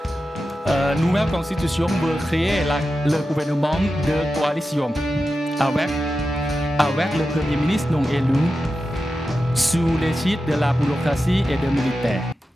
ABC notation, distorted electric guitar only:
X:1
M:4/4
L:1/8
Q:1/4=97
K:Emix
V:1 name="Distorted electric guitar" clef=bass
z2 [=G,,=G,] [E,,E,] z E,, [B,,B,] E,, | [D,D] D, z2 [F,F] [D,D] z2 | [Dd]3 [D,D]3 [G,G] [D,D] | [E,,B,,E,] [E,,B,,] [E,,B,,] [E,,B,,E,] [E,,B,,] [E,,B,,E,] [E,,B,,] [E,,B,,] |
[E,,B,,E,] [E,,B,,] [E,,B,,] [E,,B,,E,] [E,,B,,] [E,,B,,E,] [B,,F,B,] [B,,F,] |]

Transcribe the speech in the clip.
euh, nouvelle constitution veut créer le gouvernement de coalition avec, avec le premier ministre non élu sous l'égide de la bureaucratie et des militaires.